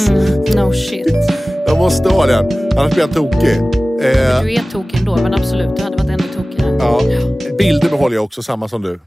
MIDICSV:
0, 0, Header, 1, 6, 480
1, 0, Start_track
1, 0, Tempo, 814111
1, 1244, Time_signature, 4, 2, 24, 8
1, 4763, End_track
2, 0, Start_track
2, 0, Title_t, "Vibraphone"
2, 0, Program_c, 0, 11
2, 65, Note_on_c, 0, 69, 66
2, 301, Note_off_c, 0, 69, 0
2, 313, Note_on_c, 0, 71, 84
2, 669, Note_off_c, 0, 71, 0
2, 675, Note_on_c, 0, 74, 82
2, 1030, Note_off_c, 0, 74, 0
2, 1031, Note_on_c, 0, 76, 74
2, 1264, Note_off_c, 0, 76, 0
2, 1279, Note_on_c, 0, 74, 82
2, 1991, Note_on_c, 0, 70, 67
2, 2003, Note_off_c, 0, 74, 0
2, 2434, Note_off_c, 0, 70, 0
2, 3905, Note_on_c, 0, 69, 71
2, 4142, Note_off_c, 0, 69, 0
2, 4159, Note_on_c, 0, 71, 74
2, 4479, Note_off_c, 0, 71, 0
2, 4506, Note_on_c, 0, 74, 78
2, 4763, Note_off_c, 0, 74, 0
2, 4763, End_track
3, 0, Start_track
3, 0, Title_t, "Reed electric piano"
3, 0, Program_c, 1, 4
3, 0, Control_c, 1, 64, 127
3, 0, Note_on_c, 1, 59, 77
3, 0, Note_on_c, 1, 62, 62
3, 0, Note_on_c, 1, 66, 70
3, 0, Note_on_c, 1, 69, 66
3, 0, Note_on_c, 1, 74, 74
3, 31, Note_off_c, 1, 59, 0
3, 31, Note_on_c, 1, 59, 62
3, 39, Note_off_c, 1, 62, 0
3, 39, Note_on_c, 1, 62, 57
3, 42, Note_off_c, 1, 66, 0
3, 42, Note_on_c, 1, 66, 58
3, 45, Note_off_c, 1, 69, 0
3, 45, Note_on_c, 1, 69, 64
3, 48, Note_off_c, 1, 74, 0
3, 48, Note_on_c, 1, 74, 62
3, 794, Note_off_c, 1, 59, 0
3, 798, Note_off_c, 1, 62, 0
3, 800, Note_off_c, 1, 66, 0
3, 801, Note_off_c, 1, 69, 0
3, 803, Note_off_c, 1, 74, 0
3, 1109, Note_on_c, 1, 59, 63
3, 1114, Note_on_c, 1, 62, 54
3, 1118, Note_on_c, 1, 66, 52
3, 1123, Note_on_c, 1, 69, 61
3, 1127, Note_on_c, 1, 73, 62
3, 1211, Note_off_c, 1, 59, 0
3, 1214, Note_off_c, 1, 62, 0
3, 1216, Note_off_c, 1, 66, 0
3, 1218, Note_off_c, 1, 69, 0
3, 1220, Note_off_c, 1, 73, 0
3, 1231, Note_on_c, 1, 58, 64
3, 1234, Note_on_c, 1, 64, 54
3, 1238, Note_on_c, 1, 66, 58
3, 1246, Note_on_c, 1, 69, 58
3, 1249, Note_on_c, 1, 74, 69
3, 1252, Control_c, 1, 64, 0
3, 1340, Control_c, 1, 64, 127
3, 1806, Note_off_c, 1, 58, 0
3, 1807, Note_off_c, 1, 64, 0
3, 1809, Note_off_c, 1, 66, 0
3, 1813, Note_off_c, 1, 69, 0
3, 1814, Note_off_c, 1, 74, 0
3, 1954, Note_on_c, 1, 58, 65
3, 1959, Note_on_c, 1, 64, 52
3, 1963, Note_on_c, 1, 66, 64
3, 1964, Note_on_c, 1, 81, 61
3, 1969, Note_on_c, 1, 74, 70
3, 2717, Note_off_c, 1, 58, 0
3, 2719, Note_off_c, 1, 64, 0
3, 2721, Note_off_c, 1, 66, 0
3, 2722, Note_off_c, 1, 81, 0
3, 2724, Note_off_c, 1, 74, 0
3, 3036, Note_on_c, 1, 58, 81
3, 3038, Note_on_c, 1, 64, 62
3, 3042, Note_on_c, 1, 66, 72
3, 3047, Note_on_c, 1, 69, 76
3, 3050, Note_on_c, 1, 74, 92
3, 3135, Note_off_c, 1, 58, 0
3, 3136, Note_off_c, 1, 64, 0
3, 3138, Note_off_c, 1, 66, 0
3, 3141, Note_off_c, 1, 69, 0
3, 3142, Note_off_c, 1, 74, 0
3, 3153, Note_on_c, 1, 59, 78
3, 3157, Note_on_c, 1, 62, 74
3, 3161, Note_on_c, 1, 66, 69
3, 3166, Note_on_c, 1, 69, 65
3, 3168, Note_on_c, 1, 73, 94
3, 3173, Control_c, 1, 64, 0
3, 3271, Control_c, 1, 64, 127
3, 3727, Note_off_c, 1, 59, 0
3, 3729, Note_off_c, 1, 62, 0
3, 3731, Note_off_c, 1, 66, 0
3, 3734, Note_off_c, 1, 69, 0
3, 3735, Note_off_c, 1, 73, 0
3, 3875, Note_on_c, 1, 59, 58
3, 3879, Note_on_c, 1, 61, 52
3, 3883, Note_on_c, 1, 66, 66
3, 3888, Note_on_c, 1, 69, 52
3, 3891, Note_on_c, 1, 73, 80
3, 3919, Note_on_c, 1, 62, 56
3, 3921, Note_off_c, 1, 61, 0
3, 4638, Note_off_c, 1, 59, 0
3, 4642, Note_off_c, 1, 66, 0
3, 4644, Note_off_c, 1, 69, 0
3, 4646, Note_off_c, 1, 73, 0
3, 4660, Note_off_c, 1, 62, 0
3, 4763, End_track
4, 0, Start_track
4, 0, Title_t, "Fingered electric bass"
4, 0, Program_c, 2, 33
4, 38, Note_on_c, 2, 37, 81
4, 225, Note_off_c, 2, 37, 0
4, 279, Note_on_c, 2, 35, 73
4, 466, Note_off_c, 2, 35, 0
4, 643, Note_on_c, 2, 33, 93
4, 736, Note_off_c, 2, 33, 0
4, 1001, Note_on_c, 2, 29, 77
4, 1187, Note_off_c, 2, 29, 0
4, 1242, Note_on_c, 2, 30, 86
4, 1427, Note_off_c, 2, 30, 0
4, 1602, Note_on_c, 2, 33, 75
4, 1695, Note_off_c, 2, 33, 0
4, 1962, Note_on_c, 2, 33, 86
4, 2147, Note_off_c, 2, 33, 0
4, 2444, Note_on_c, 2, 30, 82
4, 2629, Note_off_c, 2, 30, 0
4, 2926, Note_on_c, 2, 34, 76
4, 3110, Note_off_c, 2, 34, 0
4, 3167, Note_on_c, 2, 35, 100
4, 3351, Note_off_c, 2, 35, 0
4, 3527, Note_on_c, 2, 38, 82
4, 3619, Note_off_c, 2, 38, 0
4, 3887, Note_on_c, 2, 37, 78
4, 4071, Note_off_c, 2, 37, 0
4, 4127, Note_on_c, 2, 35, 70
4, 4311, Note_off_c, 2, 35, 0
4, 4487, Note_on_c, 2, 33, 87
4, 4579, Note_off_c, 2, 33, 0
4, 4763, End_track
5, 0, Start_track
5, 0, Title_t, "Muted fingered electric bass strokes"
5, 1846, Note_on_c, 9, 29, 37
5, 1905, Note_off_c, 9, 29, 0
5, 3769, Note_on_c, 9, 29, 42
5, 3828, Note_off_c, 9, 29, 0
5, 4763, End_track
6, 0, Start_track
6, 0, Title_t, "Drums"
6, 36, Note_on_c, 9, 42, 54
6, 40, Note_on_c, 9, 36, 82
6, 40, Note_on_c, 9, 64, 58
6, 95, Note_off_c, 9, 42, 0
6, 99, Note_off_c, 9, 36, 0
6, 99, Note_off_c, 9, 64, 0
6, 158, Note_on_c, 9, 42, 41
6, 164, Note_on_c, 9, 63, 64
6, 217, Note_off_c, 9, 42, 0
6, 223, Note_off_c, 9, 63, 0
6, 274, Note_on_c, 9, 42, 73
6, 333, Note_off_c, 9, 42, 0
6, 516, Note_on_c, 9, 42, 58
6, 516, Note_on_c, 9, 62, 28
6, 575, Note_off_c, 9, 42, 0
6, 575, Note_off_c, 9, 62, 0
6, 636, Note_on_c, 9, 42, 37
6, 695, Note_off_c, 9, 42, 0
6, 754, Note_on_c, 9, 62, 23
6, 757, Note_on_c, 9, 42, 83
6, 763, Note_on_c, 9, 38, 97
6, 813, Note_off_c, 9, 62, 0
6, 816, Note_off_c, 9, 42, 0
6, 822, Note_off_c, 9, 38, 0
6, 869, Note_on_c, 9, 63, 52
6, 928, Note_off_c, 9, 63, 0
6, 990, Note_on_c, 9, 62, 32
6, 990, Note_on_c, 9, 64, 68
6, 994, Note_on_c, 9, 42, 72
6, 1049, Note_off_c, 9, 62, 0
6, 1049, Note_off_c, 9, 64, 0
6, 1053, Note_off_c, 9, 42, 0
6, 1119, Note_on_c, 9, 42, 48
6, 1178, Note_off_c, 9, 42, 0
6, 1237, Note_on_c, 9, 42, 92
6, 1240, Note_on_c, 9, 36, 87
6, 1296, Note_off_c, 9, 42, 0
6, 1299, Note_off_c, 9, 36, 0
6, 1477, Note_on_c, 9, 62, 24
6, 1477, Note_on_c, 9, 63, 54
6, 1478, Note_on_c, 9, 42, 61
6, 1536, Note_off_c, 9, 62, 0
6, 1536, Note_off_c, 9, 63, 0
6, 1537, Note_off_c, 9, 42, 0
6, 1597, Note_on_c, 9, 42, 47
6, 1602, Note_on_c, 9, 36, 73
6, 1656, Note_off_c, 9, 42, 0
6, 1661, Note_off_c, 9, 36, 0
6, 1718, Note_on_c, 9, 42, 72
6, 1719, Note_on_c, 9, 62, 28
6, 1719, Note_on_c, 9, 63, 40
6, 1723, Note_on_c, 9, 38, 91
6, 1777, Note_off_c, 9, 42, 0
6, 1778, Note_off_c, 9, 62, 0
6, 1778, Note_off_c, 9, 63, 0
6, 1781, Note_off_c, 9, 38, 0
6, 1836, Note_on_c, 9, 63, 67
6, 1895, Note_off_c, 9, 63, 0
6, 1955, Note_on_c, 9, 64, 55
6, 1962, Note_on_c, 9, 36, 81
6, 1962, Note_on_c, 9, 42, 65
6, 2014, Note_off_c, 9, 64, 0
6, 2021, Note_off_c, 9, 36, 0
6, 2021, Note_off_c, 9, 42, 0
6, 2076, Note_on_c, 9, 63, 61
6, 2083, Note_on_c, 9, 42, 45
6, 2135, Note_off_c, 9, 63, 0
6, 2142, Note_off_c, 9, 42, 0
6, 2195, Note_on_c, 9, 62, 24
6, 2197, Note_on_c, 9, 42, 69
6, 2203, Note_on_c, 9, 36, 64
6, 2254, Note_off_c, 9, 62, 0
6, 2256, Note_off_c, 9, 42, 0
6, 2262, Note_off_c, 9, 36, 0
6, 2436, Note_on_c, 9, 62, 30
6, 2441, Note_on_c, 9, 42, 64
6, 2443, Note_on_c, 9, 36, 75
6, 2495, Note_off_c, 9, 62, 0
6, 2500, Note_off_c, 9, 42, 0
6, 2502, Note_off_c, 9, 36, 0
6, 2566, Note_on_c, 9, 42, 40
6, 2625, Note_off_c, 9, 42, 0
6, 2672, Note_on_c, 9, 62, 23
6, 2688, Note_on_c, 9, 42, 72
6, 2693, Note_on_c, 9, 38, 105
6, 2731, Note_off_c, 9, 62, 0
6, 2746, Note_off_c, 9, 42, 0
6, 2752, Note_off_c, 9, 38, 0
6, 2796, Note_on_c, 9, 63, 50
6, 2855, Note_off_c, 9, 63, 0
6, 2912, Note_on_c, 9, 62, 30
6, 2912, Note_on_c, 9, 64, 69
6, 2925, Note_on_c, 9, 42, 73
6, 2971, Note_off_c, 9, 62, 0
6, 2971, Note_off_c, 9, 64, 0
6, 2984, Note_off_c, 9, 42, 0
6, 3049, Note_on_c, 9, 42, 44
6, 3108, Note_off_c, 9, 42, 0
6, 3159, Note_on_c, 9, 62, 29
6, 3167, Note_on_c, 9, 36, 86
6, 3167, Note_on_c, 9, 42, 80
6, 3218, Note_off_c, 9, 62, 0
6, 3225, Note_off_c, 9, 36, 0
6, 3226, Note_off_c, 9, 42, 0
6, 3411, Note_on_c, 9, 42, 67
6, 3411, Note_on_c, 9, 62, 25
6, 3411, Note_on_c, 9, 63, 54
6, 3470, Note_off_c, 9, 42, 0
6, 3470, Note_off_c, 9, 62, 0
6, 3470, Note_off_c, 9, 63, 0
6, 3527, Note_on_c, 9, 36, 67
6, 3527, Note_on_c, 9, 42, 52
6, 3586, Note_off_c, 9, 36, 0
6, 3586, Note_off_c, 9, 42, 0
6, 3647, Note_on_c, 9, 42, 72
6, 3647, Note_on_c, 9, 63, 41
6, 3652, Note_on_c, 9, 38, 90
6, 3706, Note_off_c, 9, 42, 0
6, 3706, Note_off_c, 9, 63, 0
6, 3711, Note_off_c, 9, 38, 0
6, 3764, Note_on_c, 9, 63, 59
6, 3823, Note_off_c, 9, 63, 0
6, 3882, Note_on_c, 9, 62, 30
6, 3882, Note_on_c, 9, 64, 57
6, 3886, Note_on_c, 9, 42, 61
6, 3887, Note_on_c, 9, 36, 81
6, 3941, Note_off_c, 9, 62, 0
6, 3941, Note_off_c, 9, 64, 0
6, 3945, Note_off_c, 9, 42, 0
6, 3946, Note_off_c, 9, 36, 0
6, 4009, Note_on_c, 9, 42, 45
6, 4010, Note_on_c, 9, 63, 54
6, 4068, Note_off_c, 9, 42, 0
6, 4069, Note_off_c, 9, 63, 0
6, 4122, Note_on_c, 9, 42, 80
6, 4181, Note_off_c, 9, 42, 0
6, 4246, Note_on_c, 9, 42, 30
6, 4305, Note_off_c, 9, 42, 0
6, 4365, Note_on_c, 9, 42, 62
6, 4366, Note_on_c, 9, 62, 29
6, 4424, Note_off_c, 9, 42, 0
6, 4425, Note_off_c, 9, 62, 0
6, 4487, Note_on_c, 9, 42, 44
6, 4546, Note_off_c, 9, 42, 0
6, 4607, Note_on_c, 9, 42, 82
6, 4613, Note_on_c, 9, 38, 94
6, 4666, Note_off_c, 9, 42, 0
6, 4672, Note_off_c, 9, 38, 0
6, 4721, Note_on_c, 9, 63, 54
6, 4763, Note_off_c, 9, 63, 0
6, 4763, End_track
0, 0, End_of_file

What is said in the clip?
Mm, no shit. Jag måste ha den, annars blir jag tokig. Mm. Ja, Eh, men du är tokig ändå, men absolut, du hade varit ännu tokigare. ja. Bilder behåller jag också, samma som du.